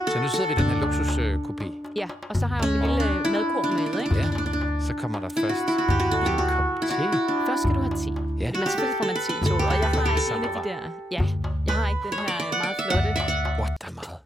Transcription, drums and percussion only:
0.34 darbuka ka
0.57 darbuka dum
0.71 darbuka ka
0.83 darbuka tek
1.08 darbuka tek
1.21 darbuka ka
1.36 darbuka ka
1.60 darbuka tek
1.85 darbuka tek
1.98 darbuka ka
2.09 darbuka tek
2.23 darbuka ka
2.35 darbuka dum
2.59 darbuka tek
2.85 darbuka tek
2.97 darbuka ka
3.11 darbuka ka
3.35 darbuka tek
4.11 darbuka dum
4.35 darbuka tek
4.61 darbuka tek
4.75 darbuka ka
4.88 darbuka ka
5.14 darbuka tek
5.88 darbuka dum
6.13 darbuka tek
6.39 darbuka tek
6.53 darbuka ka
6.65 darbuka ka
6.89 darbuka tek
7.64 darbuka dum
7.78 darbuka ka
7.91 darbuka tek
8.16 darbuka tek
8.41 darbuka ka
8.66 darbuka tek
8.79 darbuka ka
9.18 darbuka ka
9.43 darbuka dum
9.68 darbuka tek
9.93 darbuka tek
10.44 darbuka tek
11.20 darbuka dum
11.44 darbuka tek
11.69 darbuka tek
11.81 darbuka ka
11.94 darbuka ka
12.18 darbuka tek
12.94 darbuka dum
13.20 darbuka tek
13.45 darbuka tek
13.58 darbuka ka
13.71 darbuka ka

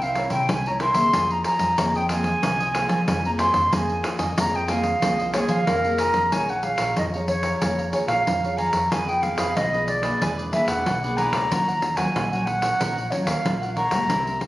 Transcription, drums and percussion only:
0.02 pandeiro
0.15 pandeiro
0.30 pandeiro
0.49 pandeiro
0.66 pandeiro
0.80 pandeiro
0.94 pandeiro
1.13 pandeiro
1.30 pandeiro
1.44 pandeiro
1.59 pandeiro
1.78 pandeiro
1.95 pandeiro
2.09 pandeiro
2.24 pandeiro
2.43 pandeiro
2.60 pandeiro
2.75 pandeiro
2.89 pandeiro
3.08 pandeiro
3.25 pandeiro
3.39 pandeiro
3.54 pandeiro
3.73 pandeiro
3.89 pandeiro
4.04 pandeiro
4.19 pandeiro
4.38 pandeiro
4.55 pandeiro
4.68 pandeiro
4.83 pandeiro
5.02 pandeiro
5.20 pandeiro
5.34 pandeiro
5.49 pandeiro
5.67 pandeiro
5.84 pandeiro
5.98 pandeiro
6.14 pandeiro
6.32 pandeiro
6.49 pandeiro
6.63 pandeiro
6.78 pandeiro
6.96 pandeiro
7.14 pandeiro
7.28 pandeiro
7.43 pandeiro
7.62 pandeiro
7.79 pandeiro
7.93 pandeiro
8.08 pandeiro
8.27 pandeiro
8.44 pandeiro
8.58 pandeiro
8.73 pandeiro
8.92 pandeiro
9.09 pandeiro
9.23 pandeiro
9.38 pandeiro
9.57 pandeiro
9.74 pandeiro
9.88 pandeiro
10.03 pandeiro
10.22 pandeiro
10.39 pandeiro
10.53 pandeiro
10.68 pandeiro
10.86 pandeiro
11.04 pandeiro
11.18 pandeiro
11.33 pandeiro
11.52 pandeiro
11.68 pandeiro
11.82 pandeiro
11.97 pandeiro
12.16 pandeiro
12.33 pandeiro
12.47 pandeiro
12.62 pandeiro
12.81 pandeiro
12.98 pandeiro
13.12 pandeiro
13.27 pandeiro
13.45 pandeiro
13.63 pandeiro
13.77 pandeiro
13.91 pandeiro
14.10 pandeiro
14.27 pandeiro
14.41 pandeiro

